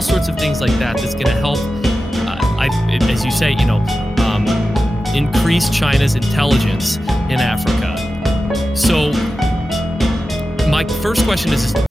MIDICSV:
0, 0, Header, 1, 5, 480
1, 0, Start_track
1, 0, Key_signature, 4, "major"
1, 0, Tempo, 583090
1, 77, Time_signature, 4, 2, 24, 8
1, 9766, End_track
2, 0, Start_track
2, 0, Title_t, "Upright piano"
2, 0, Program_c, 0, 0
2, 68, Note_on_c, 0, 76, 98
2, 307, Note_on_c, 0, 75, 101
2, 320, Note_off_c, 0, 76, 0
2, 759, Note_off_c, 0, 75, 0
2, 779, Note_on_c, 0, 73, 71
2, 1015, Note_off_c, 0, 73, 0
2, 1028, Note_on_c, 0, 73, 83
2, 1262, Note_on_c, 0, 71, 75
2, 1279, Note_off_c, 0, 73, 0
2, 1716, Note_off_c, 0, 71, 0
2, 1973, Note_on_c, 0, 83, 98
2, 2207, Note_off_c, 0, 83, 0
2, 2215, Note_on_c, 0, 81, 90
2, 2618, Note_off_c, 0, 81, 0
2, 2641, Note_on_c, 0, 81, 58
2, 2695, Note_on_c, 0, 80, 86
2, 2707, Note_off_c, 0, 81, 0
2, 2926, Note_off_c, 0, 80, 0
2, 2938, Note_on_c, 0, 80, 88
2, 3190, Note_on_c, 0, 78, 87
2, 3195, Note_off_c, 0, 80, 0
2, 3673, Note_on_c, 0, 76, 81
2, 3688, Note_off_c, 0, 78, 0
2, 3910, Note_on_c, 0, 80, 87
2, 3922, Note_off_c, 0, 76, 0
2, 4154, Note_on_c, 0, 78, 77
2, 4160, Note_off_c, 0, 80, 0
2, 4390, Note_on_c, 0, 80, 85
2, 4402, Note_off_c, 0, 78, 0
2, 4616, Note_off_c, 0, 80, 0
2, 4629, Note_on_c, 0, 80, 80
2, 5560, Note_off_c, 0, 80, 0
2, 5824, Note_on_c, 0, 80, 98
2, 6060, Note_on_c, 0, 78, 99
2, 6078, Note_off_c, 0, 80, 0
2, 6516, Note_off_c, 0, 78, 0
2, 6516, Note_on_c, 0, 76, 73
2, 6755, Note_off_c, 0, 76, 0
2, 6767, Note_on_c, 0, 76, 84
2, 7000, Note_on_c, 0, 73, 74
2, 7004, Note_off_c, 0, 76, 0
2, 7466, Note_off_c, 0, 73, 0
2, 7728, Note_on_c, 0, 78, 99
2, 7981, Note_on_c, 0, 76, 92
2, 7991, Note_off_c, 0, 78, 0
2, 8466, Note_on_c, 0, 75, 73
2, 8485, Note_off_c, 0, 76, 0
2, 8703, Note_off_c, 0, 75, 0
2, 8716, Note_on_c, 0, 75, 92
2, 8941, Note_off_c, 0, 75, 0
2, 8961, Note_on_c, 0, 71, 69
2, 9408, Note_off_c, 0, 71, 0
2, 9671, Note_on_c, 0, 73, 70
2, 9766, Note_off_c, 0, 73, 0
2, 9766, End_track
3, 0, Start_track
3, 0, Title_t, "Clean electric guitar"
3, 0, Program_c, 1, 27
3, 0, Note_on_c, 1, 56, 70
3, 0, Note_on_c, 1, 61, 62
3, 0, Note_on_c, 1, 68, 68
3, 0, Note_on_c, 1, 71, 62
3, 66, Note_on_c, 1, 52, 65
3, 304, Note_off_c, 1, 56, 0
3, 308, Note_on_c, 1, 56, 66
3, 552, Note_off_c, 1, 61, 0
3, 555, Note_on_c, 1, 61, 66
3, 793, Note_off_c, 1, 68, 0
3, 794, Note_off_c, 1, 71, 0
3, 796, Note_on_c, 1, 68, 67
3, 1028, Note_off_c, 1, 56, 0
3, 1031, Note_on_c, 1, 56, 68
3, 1267, Note_off_c, 1, 61, 0
3, 1270, Note_on_c, 1, 61, 64
3, 1514, Note_on_c, 1, 71, 71
3, 1750, Note_off_c, 1, 61, 0
3, 1753, Note_on_c, 1, 61, 61
3, 1995, Note_off_c, 1, 71, 0
3, 1996, Note_on_c, 1, 45, 66
3, 2021, Note_off_c, 1, 56, 0
3, 2021, Note_off_c, 1, 68, 0
3, 2233, Note_off_c, 1, 52, 0
3, 2237, Note_on_c, 1, 52, 61
3, 2478, Note_on_c, 1, 56, 65
3, 2709, Note_off_c, 1, 61, 0
3, 2712, Note_on_c, 1, 61, 65
3, 2948, Note_off_c, 1, 52, 0
3, 2952, Note_on_c, 1, 52, 59
3, 3189, Note_off_c, 1, 56, 0
3, 3192, Note_on_c, 1, 56, 63
3, 3196, Note_off_c, 1, 45, 0
3, 3434, Note_on_c, 1, 64, 70
3, 3665, Note_off_c, 1, 56, 0
3, 3668, Note_on_c, 1, 56, 60
3, 3915, Note_on_c, 1, 45, 73
3, 4155, Note_off_c, 1, 52, 0
3, 4158, Note_on_c, 1, 52, 59
3, 4395, Note_off_c, 1, 56, 0
3, 4398, Note_on_c, 1, 56, 66
3, 4630, Note_off_c, 1, 61, 0
3, 4633, Note_on_c, 1, 61, 60
3, 4877, Note_off_c, 1, 52, 0
3, 4880, Note_on_c, 1, 52, 59
3, 5116, Note_off_c, 1, 45, 0
3, 5118, Note_off_c, 1, 56, 0
3, 5121, Note_on_c, 1, 56, 66
3, 5356, Note_off_c, 1, 64, 0
3, 5359, Note_on_c, 1, 64, 62
3, 5596, Note_off_c, 1, 56, 0
3, 5600, Note_on_c, 1, 56, 64
3, 5836, Note_off_c, 1, 52, 0
3, 5840, Note_on_c, 1, 52, 70
3, 6079, Note_off_c, 1, 56, 0
3, 6082, Note_on_c, 1, 56, 55
3, 6313, Note_off_c, 1, 61, 0
3, 6316, Note_on_c, 1, 61, 65
3, 6558, Note_off_c, 1, 64, 0
3, 6561, Note_on_c, 1, 68, 66
3, 6795, Note_off_c, 1, 56, 0
3, 6798, Note_on_c, 1, 56, 65
3, 7025, Note_off_c, 1, 61, 0
3, 7028, Note_on_c, 1, 61, 64
3, 7268, Note_on_c, 1, 71, 70
3, 7503, Note_off_c, 1, 61, 0
3, 7506, Note_on_c, 1, 61, 56
3, 7745, Note_off_c, 1, 52, 0
3, 7749, Note_on_c, 1, 52, 67
3, 7983, Note_off_c, 1, 56, 0
3, 7987, Note_on_c, 1, 56, 65
3, 8229, Note_off_c, 1, 61, 0
3, 8232, Note_on_c, 1, 61, 66
3, 8467, Note_off_c, 1, 68, 0
3, 8471, Note_on_c, 1, 68, 64
3, 8475, Note_off_c, 1, 71, 0
3, 8699, Note_off_c, 1, 56, 0
3, 8709, Note_on_c, 1, 56, 64
3, 8949, Note_off_c, 1, 61, 0
3, 8959, Note_on_c, 1, 61, 61
3, 9198, Note_on_c, 1, 71, 66
3, 9430, Note_off_c, 1, 61, 0
3, 9440, Note_on_c, 1, 61, 66
3, 9676, Note_off_c, 1, 56, 0
3, 9677, Note_off_c, 1, 68, 0
3, 9680, Note_off_c, 1, 71, 0
3, 9681, Note_off_c, 1, 61, 0
3, 9684, Note_on_c, 1, 45, 69
3, 9766, Note_off_c, 1, 45, 0
3, 9766, Note_off_c, 1, 52, 0
3, 9766, End_track
4, 0, Start_track
4, 0, Title_t, "Picked electric bass"
4, 0, Program_c, 2, 34
4, 77, Note_on_c, 2, 28, 85
4, 254, Note_off_c, 2, 28, 0
4, 317, Note_on_c, 2, 28, 76
4, 494, Note_off_c, 2, 28, 0
4, 560, Note_on_c, 2, 28, 87
4, 736, Note_off_c, 2, 28, 0
4, 795, Note_on_c, 2, 28, 83
4, 972, Note_off_c, 2, 28, 0
4, 1036, Note_on_c, 2, 28, 79
4, 1213, Note_off_c, 2, 28, 0
4, 1279, Note_on_c, 2, 28, 78
4, 1455, Note_off_c, 2, 28, 0
4, 1516, Note_on_c, 2, 28, 83
4, 1693, Note_off_c, 2, 28, 0
4, 1752, Note_on_c, 2, 28, 76
4, 1931, Note_off_c, 2, 28, 0
4, 1999, Note_on_c, 2, 33, 80
4, 2175, Note_off_c, 2, 33, 0
4, 2228, Note_on_c, 2, 33, 82
4, 2408, Note_off_c, 2, 33, 0
4, 2475, Note_on_c, 2, 30, 79
4, 2652, Note_off_c, 2, 30, 0
4, 2718, Note_on_c, 2, 33, 83
4, 2895, Note_off_c, 2, 33, 0
4, 2956, Note_on_c, 2, 33, 82
4, 3133, Note_off_c, 2, 33, 0
4, 3198, Note_on_c, 2, 30, 82
4, 3375, Note_off_c, 2, 30, 0
4, 3438, Note_on_c, 2, 33, 82
4, 3615, Note_off_c, 2, 33, 0
4, 3681, Note_on_c, 2, 33, 75
4, 3856, Note_off_c, 2, 33, 0
4, 3920, Note_on_c, 2, 33, 87
4, 4095, Note_off_c, 2, 33, 0
4, 4161, Note_on_c, 2, 33, 77
4, 4336, Note_off_c, 2, 33, 0
4, 4401, Note_on_c, 2, 33, 80
4, 4576, Note_off_c, 2, 33, 0
4, 4643, Note_on_c, 2, 33, 79
4, 4818, Note_off_c, 2, 33, 0
4, 4885, Note_on_c, 2, 33, 88
4, 5059, Note_off_c, 2, 33, 0
4, 5118, Note_on_c, 2, 33, 84
4, 5295, Note_off_c, 2, 33, 0
4, 5362, Note_on_c, 2, 33, 77
4, 5537, Note_off_c, 2, 33, 0
4, 5595, Note_on_c, 2, 39, 80
4, 5773, Note_off_c, 2, 39, 0
4, 5839, Note_on_c, 2, 28, 89
4, 6015, Note_off_c, 2, 28, 0
4, 6085, Note_on_c, 2, 28, 90
4, 6259, Note_off_c, 2, 28, 0
4, 6318, Note_on_c, 2, 37, 78
4, 6495, Note_off_c, 2, 37, 0
4, 6553, Note_on_c, 2, 28, 83
4, 6732, Note_off_c, 2, 28, 0
4, 6800, Note_on_c, 2, 28, 90
4, 6976, Note_off_c, 2, 28, 0
4, 7041, Note_on_c, 2, 37, 82
4, 7217, Note_off_c, 2, 37, 0
4, 7275, Note_on_c, 2, 28, 85
4, 7453, Note_off_c, 2, 28, 0
4, 7517, Note_on_c, 2, 28, 84
4, 7695, Note_off_c, 2, 28, 0
4, 7759, Note_on_c, 2, 28, 78
4, 7936, Note_off_c, 2, 28, 0
4, 8000, Note_on_c, 2, 28, 82
4, 8177, Note_off_c, 2, 28, 0
4, 8239, Note_on_c, 2, 28, 82
4, 8416, Note_off_c, 2, 28, 0
4, 8480, Note_on_c, 2, 28, 84
4, 8657, Note_off_c, 2, 28, 0
4, 8720, Note_on_c, 2, 28, 90
4, 8897, Note_off_c, 2, 28, 0
4, 8966, Note_on_c, 2, 28, 82
4, 9141, Note_off_c, 2, 28, 0
4, 9201, Note_on_c, 2, 28, 87
4, 9378, Note_off_c, 2, 28, 0
4, 9445, Note_on_c, 2, 32, 92
4, 9621, Note_off_c, 2, 32, 0
4, 9681, Note_on_c, 2, 33, 87
4, 9766, Note_off_c, 2, 33, 0
4, 9766, End_track
5, 0, Start_track
5, 0, Title_t, "Drums"
5, 75, Note_on_c, 9, 42, 81
5, 77, Note_on_c, 9, 36, 96
5, 157, Note_off_c, 9, 42, 0
5, 159, Note_off_c, 9, 36, 0
5, 319, Note_on_c, 9, 42, 68
5, 401, Note_off_c, 9, 42, 0
5, 556, Note_on_c, 9, 36, 95
5, 557, Note_on_c, 9, 38, 91
5, 557, Note_on_c, 9, 42, 65
5, 639, Note_off_c, 9, 36, 0
5, 640, Note_off_c, 9, 38, 0
5, 640, Note_off_c, 9, 42, 0
5, 800, Note_on_c, 9, 42, 66
5, 883, Note_off_c, 9, 42, 0
5, 1036, Note_on_c, 9, 42, 85
5, 1037, Note_on_c, 9, 36, 101
5, 1118, Note_off_c, 9, 42, 0
5, 1119, Note_off_c, 9, 36, 0
5, 1273, Note_on_c, 9, 42, 58
5, 1355, Note_off_c, 9, 42, 0
5, 1516, Note_on_c, 9, 36, 105
5, 1516, Note_on_c, 9, 38, 113
5, 1516, Note_on_c, 9, 42, 80
5, 1598, Note_off_c, 9, 36, 0
5, 1598, Note_off_c, 9, 38, 0
5, 1598, Note_off_c, 9, 42, 0
5, 1751, Note_on_c, 9, 38, 71
5, 1751, Note_on_c, 9, 42, 61
5, 1833, Note_off_c, 9, 38, 0
5, 1833, Note_off_c, 9, 42, 0
5, 1995, Note_on_c, 9, 36, 103
5, 1996, Note_on_c, 9, 42, 66
5, 2077, Note_off_c, 9, 36, 0
5, 2078, Note_off_c, 9, 42, 0
5, 2235, Note_on_c, 9, 42, 51
5, 2317, Note_off_c, 9, 42, 0
5, 2473, Note_on_c, 9, 38, 90
5, 2473, Note_on_c, 9, 42, 69
5, 2474, Note_on_c, 9, 36, 88
5, 2556, Note_off_c, 9, 38, 0
5, 2556, Note_off_c, 9, 42, 0
5, 2557, Note_off_c, 9, 36, 0
5, 2716, Note_on_c, 9, 42, 58
5, 2799, Note_off_c, 9, 42, 0
5, 2955, Note_on_c, 9, 36, 103
5, 2956, Note_on_c, 9, 42, 65
5, 3037, Note_off_c, 9, 36, 0
5, 3039, Note_off_c, 9, 42, 0
5, 3196, Note_on_c, 9, 42, 52
5, 3279, Note_off_c, 9, 42, 0
5, 3436, Note_on_c, 9, 36, 101
5, 3438, Note_on_c, 9, 38, 108
5, 3438, Note_on_c, 9, 42, 82
5, 3519, Note_off_c, 9, 36, 0
5, 3520, Note_off_c, 9, 38, 0
5, 3520, Note_off_c, 9, 42, 0
5, 3677, Note_on_c, 9, 38, 86
5, 3677, Note_on_c, 9, 42, 57
5, 3759, Note_off_c, 9, 38, 0
5, 3759, Note_off_c, 9, 42, 0
5, 3918, Note_on_c, 9, 36, 91
5, 3921, Note_on_c, 9, 42, 71
5, 4001, Note_off_c, 9, 36, 0
5, 4003, Note_off_c, 9, 42, 0
5, 4160, Note_on_c, 9, 42, 58
5, 4242, Note_off_c, 9, 42, 0
5, 4399, Note_on_c, 9, 36, 93
5, 4400, Note_on_c, 9, 38, 96
5, 4400, Note_on_c, 9, 42, 72
5, 4482, Note_off_c, 9, 36, 0
5, 4483, Note_off_c, 9, 38, 0
5, 4483, Note_off_c, 9, 42, 0
5, 4642, Note_on_c, 9, 42, 65
5, 4724, Note_off_c, 9, 42, 0
5, 4881, Note_on_c, 9, 36, 103
5, 4885, Note_on_c, 9, 42, 80
5, 4963, Note_off_c, 9, 36, 0
5, 4967, Note_off_c, 9, 42, 0
5, 5119, Note_on_c, 9, 42, 58
5, 5201, Note_off_c, 9, 42, 0
5, 5356, Note_on_c, 9, 38, 108
5, 5356, Note_on_c, 9, 42, 85
5, 5358, Note_on_c, 9, 36, 111
5, 5439, Note_off_c, 9, 38, 0
5, 5439, Note_off_c, 9, 42, 0
5, 5440, Note_off_c, 9, 36, 0
5, 5596, Note_on_c, 9, 42, 62
5, 5678, Note_off_c, 9, 42, 0
5, 5835, Note_on_c, 9, 42, 69
5, 5837, Note_on_c, 9, 36, 96
5, 5917, Note_off_c, 9, 42, 0
5, 5919, Note_off_c, 9, 36, 0
5, 6074, Note_on_c, 9, 42, 54
5, 6157, Note_off_c, 9, 42, 0
5, 6312, Note_on_c, 9, 38, 96
5, 6312, Note_on_c, 9, 42, 70
5, 6315, Note_on_c, 9, 36, 92
5, 6395, Note_off_c, 9, 38, 0
5, 6395, Note_off_c, 9, 42, 0
5, 6398, Note_off_c, 9, 36, 0
5, 6557, Note_on_c, 9, 42, 56
5, 6640, Note_off_c, 9, 42, 0
5, 6794, Note_on_c, 9, 42, 74
5, 6795, Note_on_c, 9, 36, 104
5, 6876, Note_off_c, 9, 42, 0
5, 6877, Note_off_c, 9, 36, 0
5, 7036, Note_on_c, 9, 42, 53
5, 7118, Note_off_c, 9, 42, 0
5, 7277, Note_on_c, 9, 36, 109
5, 7279, Note_on_c, 9, 38, 105
5, 7279, Note_on_c, 9, 42, 81
5, 7359, Note_off_c, 9, 36, 0
5, 7361, Note_off_c, 9, 38, 0
5, 7361, Note_off_c, 9, 42, 0
5, 7515, Note_on_c, 9, 38, 71
5, 7515, Note_on_c, 9, 42, 59
5, 7597, Note_off_c, 9, 38, 0
5, 7597, Note_off_c, 9, 42, 0
5, 7753, Note_on_c, 9, 42, 69
5, 7755, Note_on_c, 9, 36, 87
5, 7835, Note_off_c, 9, 42, 0
5, 7838, Note_off_c, 9, 36, 0
5, 7996, Note_on_c, 9, 42, 64
5, 8078, Note_off_c, 9, 42, 0
5, 8234, Note_on_c, 9, 38, 90
5, 8234, Note_on_c, 9, 42, 80
5, 8237, Note_on_c, 9, 36, 91
5, 8316, Note_off_c, 9, 38, 0
5, 8316, Note_off_c, 9, 42, 0
5, 8320, Note_off_c, 9, 36, 0
5, 8476, Note_on_c, 9, 42, 69
5, 8558, Note_off_c, 9, 42, 0
5, 8715, Note_on_c, 9, 42, 79
5, 8719, Note_on_c, 9, 36, 101
5, 8798, Note_off_c, 9, 42, 0
5, 8801, Note_off_c, 9, 36, 0
5, 8960, Note_on_c, 9, 42, 55
5, 9043, Note_off_c, 9, 42, 0
5, 9196, Note_on_c, 9, 38, 99
5, 9196, Note_on_c, 9, 42, 84
5, 9200, Note_on_c, 9, 36, 112
5, 9279, Note_off_c, 9, 38, 0
5, 9279, Note_off_c, 9, 42, 0
5, 9282, Note_off_c, 9, 36, 0
5, 9440, Note_on_c, 9, 38, 77
5, 9440, Note_on_c, 9, 42, 67
5, 9523, Note_off_c, 9, 38, 0
5, 9523, Note_off_c, 9, 42, 0
5, 9679, Note_on_c, 9, 42, 76
5, 9682, Note_on_c, 9, 36, 89
5, 9762, Note_off_c, 9, 42, 0
5, 9764, Note_off_c, 9, 36, 0
5, 9766, End_track
0, 0, End_of_file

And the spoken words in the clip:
sorts of things like that. That's going to help. Uh, I, as you say, you know, um, increase China's intelligence in Africa so my first question is, is